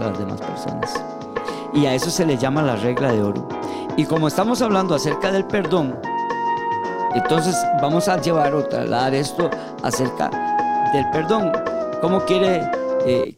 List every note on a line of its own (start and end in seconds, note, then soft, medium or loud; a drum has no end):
0.00 0.37 A1 loud
0.00 0.40 A3 medium
0.00 0.02 B3 medium
0.00 0.34 B3 medium
0.00 0.03 C#4 medium
0.00 0.34 C#4 medium
0.00 0.04 E4 medium
0.00 0.05 G#4 loud
0.00 shaker medium
0.04 0.35 E4 medium
0.04 0.35 G#4 loud
0.14 kick loud
0.14 shaker medium
0.29 mid tom loud
0.29 shaker medium
0.40 0.81 G#1 medium
0.40 0.73 A3 medium
0.40 0.74 B3 medium
0.40 0.74 C#4 medium
0.40 0.75 E4 medium
0.40 0.75 G#4 loud
0.40 open hi-hat medium
0.40 shaker medium
0.56 shaker medium
0.68 kick loud
0.68 shaker medium
0.82 1.24 A3 medium
0.82 1.24 B3 medium
0.82 1.25 C#4 medium
0.82 1.25 E4 medium
0.82 1.26 G#4 loud
0.82 cross-stick loud
0.82 shaker medium
0.95 1.46 G#1 loud
0.95 cross-stick loud
0.95 open hi-hat medium
0.95 shaker loud
1.09 shaker medium
1.21 kick loud
1.21 shaker medium
1.35 1.67 A3 loud
1.35 1.68 B3 medium
1.35 1.68 C#4 medium
1.35 1.69 E4 medium
1.35 1.69 G#4 loud
1.35 kick loud
1.35 cross-stick loud
1.35 shaker medium
1.48 1.74 A1 loud
1.48 cross-stick medium
1.48 open hi-hat medium
1.48 shaker medium
1.74 2.01 E2 loud
1.74 2.07 F#3 medium
1.74 2.08 B3 medium
1.74 2.08 D#4 medium
1.74 2.08 E4 medium
1.74 2.09 G#4 loud
1.74 kick loud
1.74 shaker medium
1.90 shaker medium
2.02 2.54 E2 loud
2.02 cross-stick medium
2.02 open hi-hat medium
2.02 shaker medium
2.16 2.48 F#3 medium
2.16 2.48 B3 medium
2.16 2.49 D#4 medium
2.16 2.49 E4 medium
2.16 2.49 A#4 loud
2.16 shaker medium
2.29 kick loud
2.29 shaker medium
2.43 mid tom loud
2.43 shaker medium
2.54 3.07 F#2 loud
2.54 2.88 F#3 loud
2.54 2.88 B3 medium
2.54 2.88 D#4 medium
2.54 2.89 E4 medium
2.54 2.89 G#4 loud
2.54 open hi-hat medium
2.54 shaker medium
2.71 shaker medium
2.82 kick loud
2.82 shaker medium
2.96 3.38 F#3 medium
2.96 3.39 B3 medium
2.96 3.39 D#4 medium
2.96 3.40 E4 medium
2.96 3.04 G4 medium
2.96 cross-stick loud
2.96 shaker medium
3.06 3.35 D#2 loud
3.06 3.43 G#4 medium
3.06 cross-stick loud
3.06 open hi-hat medium
3.06 shaker loud
3.23 shaker medium
3.35 kick medium
3.35 shaker medium
3.50 3.62 E2 medium
3.50 3.82 F#3 loud
3.50 3.82 B3 medium
3.50 3.83 D#4 medium
3.50 3.83 E4 medium
3.50 3.83 G#4 loud
3.50 kick loud
3.50 shaker medium
3.62 3.88 F#2 loud
3.62 open hi-hat medium
3.62 shaker medium
3.89 4.66 F2 loud
3.89 4.22 G3 medium
3.89 4.22 C4 medium
3.89 4.22 E4 medium
3.89 4.23 F4 medium
3.89 4.23 A4 loud
3.89 kick loud
3.89 shaker medium
4.04 shaker medium
4.16 cross-stick medium
4.16 open hi-hat medium
4.16 shaker medium
4.30 4.62 G3 medium
4.30 4.62 C4 medium
4.30 4.63 E4 medium
4.30 4.63 F4 medium
4.30 4.64 A4 loud
4.30 shaker medium
4.43 kick loud
4.43 shaker medium
4.57 mid tom loud
4.57 shaker medium
4.69 5.10 E2 loud
4.69 5.02 G3 medium
4.69 5.02 C4 medium
4.69 5.03 E4 medium
4.69 5.03 F4 medium
4.69 5.04 G4 loud
4.69 4.95 C6 medium
4.69 open hi-hat medium
4.69 shaker medium
4.85 shaker medium
4.97 5.22 A5 medium
4.97 kick loud
4.97 shaker medium
5.10 5.52 G3 medium
5.10 5.53 C4 medium
5.10 5.53 E4 medium
5.10 5.54 F4 medium
5.10 5.54 A4 loud
5.10 cross-stick loud
5.10 shaker medium
5.23 5.49 E2 loud
5.23 5.49 G5 medium
5.23 cross-stick loud
5.23 open hi-hat medium
5.23 shaker loud
5.38 shaker medium
5.50 5.75 F5 medium
5.50 kick medium
5.50 shaker medium
5.64 5.76 F2 medium
5.64 5.96 G3 loud
5.64 5.96 C4 medium
5.64 5.97 E4 medium
5.64 5.97 F4 medium
5.64 5.98 B4 loud
5.64 kick loud
5.64 cross-stick loud
5.64 shaker medium
5.76 5.91 E2 loud
5.76 6.02 D5 medium
5.76 open hi-hat medium
5.76 shaker medium
5.92 6.03 F2 medium
6.03 6.30 F#1 loud
6.03 6.36 F#3 medium
6.03 6.36 A#3 medium
6.03 6.37 C#4 medium
6.03 6.37 F4 medium
6.03 6.38 G#4 medium
6.03 7.07 A#5 loud
6.03 kick loud
6.03 shaker medium
6.18 shaker medium
6.30 6.82 F#1 loud
6.30 cross-stick medium
6.30 open hi-hat medium
6.30 shaker medium
6.44 6.76 F#3 medium
6.44 6.77 A#3 medium
6.44 6.77 C#4 medium
6.44 6.78 F4 medium
6.44 6.78 G#4 medium
6.44 shaker medium
6.57 kick loud
6.57 shaker medium
6.72 mid tom loud
6.72 shaker medium
6.83 7.36 A#1 medium
6.83 7.16 F#3 medium
6.83 7.17 A#3 medium
6.83 7.17 C#4 medium
6.83 7.17 F4 medium
6.83 7.18 A#4 loud
6.83 open hi-hat medium
6.83 shaker medium
6.99 shaker medium
7.11 7.50 F#5 loud
7.11 kick loud
7.11 shaker medium
7.25 7.67 F#3 medium
7.25 7.67 A#3 medium
7.25 7.68 C#4 medium
7.25 7.68 F4 medium
7.25 7.69 A#4 medium
7.25 cross-stick loud
7.25 shaker medium
7.38 7.63 F#1 loud
7.38 cross-stick loud
7.38 open hi-hat medium
7.38 shaker loud
7.52 7.89 F5 loud
7.52 shaker medium
7.64 kick medium
7.64 shaker medium
7.78 7.91 G#1 loud
7.78 8.10 F#3 medium
7.78 8.11 A#3 medium
7.78 8.11 C#4 medium
7.78 8.12 F4 medium
7.78 8.12 G#4 medium
7.78 kick loud
7.78 shaker medium
7.91 8.17 A#1 medium
7.91 8.11 D#5 medium
7.91 open hi-hat medium
7.91 shaker medium
8.13 8.20 D#5 medium
8.17 8.94 A1 loud
8.17 8.50 A3 medium
8.17 8.51 B3 medium
8.17 8.51 C#4 medium
8.17 8.51 E4 medium
8.17 8.52 G#4 medium
8.17 8.99 C#5 medium
8.17 kick loud
8.17 shaker medium
8.33 shaker medium
8.44 cross-stick medium
8.44 open hi-hat medium
8.44 shaker medium
8.58 8.91 A3 medium
8.58 8.91 B3 medium
8.58 8.91 C#4 medium
8.58 8.92 E4 medium
8.58 8.92 F#4 medium
8.58 shaker medium
8.72 kick loud
8.72 shaker medium
8.86 mid tom loud
8.86 shaker medium
8.97 9.38 G#1 medium
8.97 9.30 A3 medium
8.97 9.31 B3 medium
8.97 9.31 C#4 medium
8.97 9.32 E4 medium
8.97 9.32 F#4 loud
8.97 open hi-hat medium
8.97 shaker medium
9.13 shaker medium
9.25 kick loud
9.25 shaker medium
9.39 9.81 A3 medium
9.39 9.82 B3 medium
9.39 9.82 C#4 medium
9.39 9.82 E4 medium
9.39 9.83 G#4 loud
9.39 cross-stick loud
9.39 shaker medium
9.52 10.04 G#1 loud
9.52 cross-stick loud
9.52 open hi-hat medium
9.52 shaker medium
9.66 shaker medium
9.78 kick medium
9.78 shaker medium
9.92 10.24 A3 loud
9.92 10.25 B3 medium
9.92 10.25 C#4 medium
9.92 10.26 E4 medium
9.92 10.26 B4 loud
9.92 kick loud
9.92 cross-stick loud
9.92 shaker medium
10.05 10.31 A1 loud
10.05 cross-stick medium
10.05 open hi-hat medium
10.05 shaker medium
10.31 10.58 E2 loud
10.31 10.64 F#3 medium
10.31 10.65 B3 medium
10.31 10.65 D#4 medium
10.31 10.66 E4 medium
10.31 10.66 G#4 medium
10.31 11.42 G#5 loud
10.31 kick loud
10.31 shaker medium
10.47 shaker medium
10.58 11.11 E2 loud
10.58 cross-stick medium
10.58 open hi-hat medium
10.58 shaker medium
10.73 11.05 F#3 medium
10.73 11.05 B3 medium
10.73 11.06 D#4 medium
10.73 11.06 E4 medium
10.73 11.07 F#4 medium
10.73 shaker medium
10.86 kick loud
10.86 shaker medium
11.00 mid tom loud
11.00 shaker medium
11.12 11.64 F#2 medium
11.12 11.45 F#3 medium
11.12 11.45 B3 medium
11.12 11.46 D#4 medium
11.12 11.46 E4 medium
11.12 11.47 G#4 loud
11.12 open hi-hat medium
11.12 shaker medium
11.28 shaker medium
11.39 11.83 E5 loud
11.39 kick loud
11.39 shaker medium
11.53 11.95 F#3 medium
11.53 11.96 B3 medium
11.53 11.96 D#4 medium
11.53 11.97 E4 medium
11.53 11.97 B4 medium
11.53 cross-stick loud
11.53 shaker medium
11.66 11.92 D#2 medium
11.66 cross-stick loud
11.66 open hi-hat medium
11.66 shaker medium
11.80 12.46 D#5 loud
11.80 shaker medium
11.92 kick medium
11.92 shaker medium
12.07 12.21 E2 medium
12.07 12.39 F#3 medium
12.07 12.39 B3 medium
12.07 12.40 D#4 medium
12.07 12.40 E4 medium
12.07 12.41 B4 medium
12.07 kick loud
12.07 shaker medium
12.19 12.46 F#2 loud
12.19 open hi-hat medium
12.19 shaker medium
12.46 13.23 F2 loud
12.46 12.79 G3 medium
12.46 12.79 C4 medium
12.46 12.80 E4 medium
12.46 12.80 F4 medium
12.46 12.80 A4 medium
12.46 12.76 F5 loud
12.46 kick loud
12.46 shaker medium
12.61 shaker medium
12.73 13.25 C5 loud
12.73 cross-stick medium
12.73 open hi-hat medium
12.73 shaker loud
12.87 13.19 G3 medium
12.87 13.20 C4 medium
12.87 13.20 E4 medium
12.87 13.20 F4 medium
12.87 13.21 A4 medium
12.87 shaker medium
13.00 kick loud
13.00 shaker medium
13.15 mid tom loud
13.15 shaker medium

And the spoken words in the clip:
las demás personas. Y a eso se le llama la regla de oro. Y como estamos hablando acerca del perdón, entonces vamos a llevar o trasladar esto acerca del perdón. ¿Cómo quiere eh,